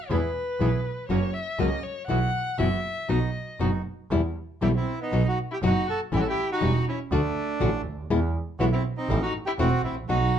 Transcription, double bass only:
0.10 0.31 E2 medium
0.60 0.80 B1 medium
1.09 1.30 F#1 medium
1.59 1.80 C#2 medium
2.09 2.30 B1 medium
2.58 2.80 F#1 medium
3.09 3.30 B1 medium
3.60 3.82 F#1 medium
4.11 4.32 E2 loud
4.61 4.83 B1 loud
5.12 5.33 B1 medium
5.62 5.83 F#1 loud
6.12 6.33 A1 loud
6.62 6.83 E1 loud
7.11 7.32 D2 loud
7.61 7.81 A1 loud
7.85 8.09 D2 medium
8.10 8.30 E2 loud
8.59 8.80 B1 loud
9.09 9.29 A1 loud
9.59 9.79 E1 loud
9.83 10.07 A1 medium
10.08 10.29 B1 loud

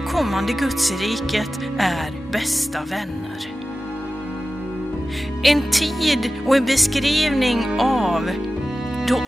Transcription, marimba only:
0.12 0.24 E4 medium
0.30 0.42 E4 medium
0.48 0.61 C#4 medium
0.67 0.79 E4 medium
0.85 0.98 G#4 medium
1.04 1.16 E4 medium
1.23 1.35 C#4 medium
1.41 1.53 B3 medium
1.59 1.71 B3 medium
1.77 1.90 D#4 medium
1.97 2.09 C#4 medium
2.15 2.27 B3 medium
2.33 2.46 D#4 medium
2.52 2.65 C#4 medium
2.72 2.97 D#4 medium
3.08 3.33 D#4 medium
3.46 3.58 C4 medium
3.64 3.77 C4 medium
3.83 3.95 D#4 medium
4.01 4.13 D#4 medium
4.20 4.32 C4 medium
4.38 4.50 D#4 medium
4.56 4.69 F#4 medium
4.74 4.86 D#4 medium
4.92 5.05 C#4 medium
5.11 5.23 B3 medium
5.28 5.41 B3 medium
5.47 5.59 D#4 medium
5.65 5.77 C#4 medium
5.83 5.96 B3 medium
6.01 6.14 D#4 medium
6.20 6.32 C#4 medium
6.38 6.63 D#4 medium
6.74 6.99 D#4 medium
7.11 7.23 C4 medium
7.28 7.41 C4 medium
7.47 7.59 D#4 medium
7.65 7.77 D#4 medium
7.83 7.95 C4 medium
8.01 8.14 D#4 medium
8.20 8.32 F#4 medium
8.38 8.51 D#4 medium
8.56 8.69 C#4 medium
8.75 8.87 B3 medium
8.93 9.06 B3 medium
9.11 9.24 D#4 medium

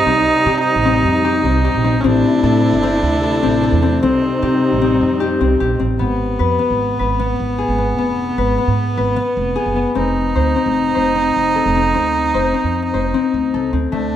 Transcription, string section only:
0.00 2.01 C3 medium
0.00 2.00 G3 medium
0.00 2.00 D#4 medium
2.04 5.96 C3 medium
2.04 4.00 A3 medium
2.04 4.00 E4 medium
4.03 5.98 G3 medium
4.03 5.98 D#4 medium

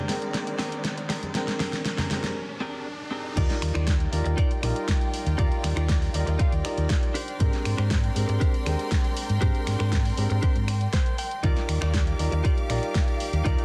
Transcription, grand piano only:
0.08 1.32 G#3 medium
0.08 1.32 C4 medium
0.08 1.32 D4 medium
0.08 1.33 A#4 medium
0.08 1.33 G5 medium
1.34 2.08 G#3 medium
1.34 2.08 C4 medium
1.34 2.08 D4 medium
1.34 2.08 A#4 medium
1.34 2.08 G5 medium
2.10 2.36 G#3 medium
2.10 2.36 C4 medium
2.10 2.36 D4 medium
2.10 2.37 G4 medium
2.10 2.37 A#4 medium
3.36 4.09 G3 medium
3.36 4.10 D#4 medium
3.36 4.10 F4 medium
3.36 4.10 A#4 medium
3.36 4.09 D5 medium
4.12 4.60 G3 medium
4.12 4.61 D#4 medium
4.12 4.61 F4 medium
4.12 4.61 A#4 medium
4.12 4.60 D5 medium
4.62 5.35 G3 medium
4.62 5.36 D#4 medium
4.62 5.36 F4 medium
4.62 5.36 A#4 medium
4.62 5.35 D5 medium
5.38 6.11 G3 medium
5.38 6.11 D#4 medium
5.38 6.12 F4 medium
5.38 6.12 A#4 medium
5.38 6.11 D5 medium
6.14 6.62 G3 medium
6.14 6.62 D#4 medium
6.14 6.62 F4 medium
6.14 6.63 A#4 medium
6.14 6.62 D5 medium
6.64 7.13 G3 medium
6.64 7.14 D#4 medium
6.64 7.14 F4 medium
6.64 7.14 A#4 medium
6.64 7.14 D5 medium
7.39 8.12 G#3 medium
7.39 8.13 C4 medium
7.39 8.13 D4 medium
7.39 8.13 G4 medium
7.39 8.14 A#4 medium
8.15 8.64 G#3 medium
8.15 8.64 C4 medium
8.15 8.64 D4 medium
8.15 8.64 G4 medium
8.15 8.64 A#4 medium
8.65 9.38 G#3 medium
8.65 9.39 C4 medium
8.65 9.39 D4 medium
8.65 9.39 G4 medium
8.65 9.39 A#4 medium
9.41 10.14 G#3 medium
9.41 10.14 C4 medium
9.41 10.15 D4 medium
9.41 10.15 G4 medium
9.41 10.15 A#4 medium
10.17 10.65 G#3 medium
10.17 10.66 C4 medium
10.17 10.66 D4 medium
10.17 10.66 G4 medium
10.17 10.66 A#4 medium
11.43 12.16 G3 medium
11.43 12.16 D#4 medium
11.43 12.17 F4 medium
11.43 12.17 A#4 medium
11.43 12.16 D5 medium
12.19 12.67 G3 medium
12.19 12.67 D#4 medium
12.19 12.67 F4 medium
12.19 12.68 A#4 medium
12.19 12.67 D5 medium
12.69 13.42 G3 medium
12.69 13.43 D#4 medium
12.69 13.43 F4 medium
12.69 13.43 A#4 medium
12.69 13.42 D5 medium
13.45 13.65 G3 medium
13.45 13.65 D#4 medium
13.45 13.65 F4 medium
13.45 13.65 A#4 medium
13.45 13.65 D5 medium

